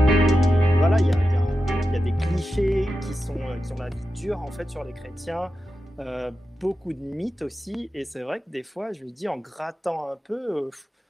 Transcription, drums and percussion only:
0.29 closed hi-hat soft
0.43 closed hi-hat soft
0.98 closed hi-hat soft
1.13 kick medium
1.13 closed hi-hat soft
1.68 closed hi-hat soft
1.82 closed hi-hat soft
2.38 closed hi-hat soft
2.52 closed hi-hat soft
3.07 closed hi-hat soft
3.22 closed hi-hat soft
3.77 closed hi-hat soft
3.92 kick medium
3.92 closed hi-hat soft
4.47 closed hi-hat soft
4.62 closed hi-hat soft
5.17 closed hi-hat soft
5.31 closed hi-hat soft
5.87 closed hi-hat soft
6.01 closed hi-hat soft
6.56 closed hi-hat soft
6.71 kick medium
6.71 closed hi-hat soft
7.26 closed hi-hat soft
7.41 closed hi-hat soft
7.96 closed hi-hat soft

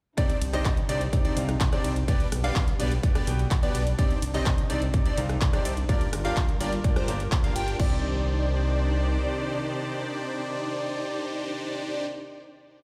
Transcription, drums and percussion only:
0.18 kick loud
0.18 closed hi-hat medium
0.30 closed hi-hat soft
0.42 open hi-hat loud
0.42 ride medium
0.53 closed hi-hat soft
0.65 kick loud
0.65 clap loud
0.65 closed hi-hat medium
0.77 closed hi-hat soft
0.89 open hi-hat loud
0.89 ride medium
1.01 closed hi-hat soft
1.13 kick loud
1.13 closed hi-hat medium
1.25 closed hi-hat soft
1.37 open hi-hat loud
1.37 ride medium
1.49 cross-stick medium
1.49 closed hi-hat soft
1.60 kick loud
1.60 clap loud
1.60 closed hi-hat medium
1.73 cross-stick medium
1.73 closed hi-hat soft
1.84 open hi-hat loud
1.84 ride medium
1.96 closed hi-hat soft
2.08 kick loud
2.08 closed hi-hat medium
2.20 closed hi-hat soft
2.32 cross-stick medium
2.32 open hi-hat loud
2.32 ride medium
2.44 closed hi-hat soft
2.56 kick loud
2.56 clap loud
2.56 closed hi-hat medium
2.68 closed hi-hat soft
2.80 open hi-hat loud
2.80 ride medium
2.92 closed hi-hat soft
3.03 kick loud
3.03 closed hi-hat medium
3.15 cross-stick medium
3.15 closed hi-hat soft
3.27 open hi-hat loud
3.27 ride medium
3.39 closed hi-hat soft
3.51 kick loud
3.51 clap loud
3.51 closed hi-hat medium
3.63 closed hi-hat soft
3.75 open hi-hat loud
3.75 ride medium
3.87 closed hi-hat soft
3.99 kick loud
3.99 closed hi-hat medium
4.11 closed hi-hat soft
4.22 open hi-hat loud
4.22 ride medium
4.34 closed hi-hat soft
4.46 kick loud
4.46 clap loud
4.46 closed hi-hat medium
4.58 closed hi-hat soft
4.70 open hi-hat loud
4.70 ride medium
4.82 closed hi-hat soft
4.94 kick loud
4.94 closed hi-hat medium
5.06 closed hi-hat soft
5.18 open hi-hat loud
5.18 ride medium
5.29 cross-stick medium
5.29 closed hi-hat soft
5.41 kick loud
5.41 clap loud
5.41 closed hi-hat medium
5.53 cross-stick medium
5.53 closed hi-hat soft
5.65 open hi-hat loud
5.65 ride medium
5.77 closed hi-hat soft
5.89 kick loud
5.89 closed hi-hat medium
6.01 closed hi-hat soft
6.13 cross-stick medium
6.13 open hi-hat loud
6.13 ride medium
6.25 closed hi-hat soft
6.37 kick loud
6.37 clap loud
6.37 closed hi-hat medium
6.49 closed hi-hat soft
6.61 open hi-hat loud
6.61 ride medium
6.72 closed hi-hat soft
6.84 kick loud
6.84 closed hi-hat medium
6.96 cross-stick medium
6.96 closed hi-hat soft
7.08 open hi-hat loud
7.08 ride medium
7.20 closed hi-hat soft
7.32 kick loud
7.32 clap loud
7.32 closed hi-hat medium
7.44 closed hi-hat soft
7.56 open hi-hat loud
7.56 ride medium
7.68 closed hi-hat soft
7.80 kick loud
7.80 crash medium

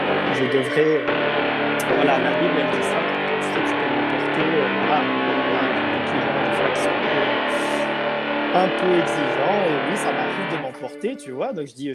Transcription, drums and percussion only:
0.06 floor tom loud
0.26 kick loud
0.26 crash medium
1.07 kick loud
1.07 crash medium
1.89 kick loud
1.89 snare loud
1.89 crash medium
2.72 kick loud
2.72 crash medium
3.56 kick medium
3.56 crash soft
4.40 kick loud
4.40 crash medium
4.83 kick loud
5.28 snare medium
5.50 snare medium
5.71 high tom medium
5.92 high tom medium
6.14 mid tom medium
6.36 mid tom medium
6.58 floor tom loud
6.80 floor tom medium
7.02 kick loud
7.02 crash medium

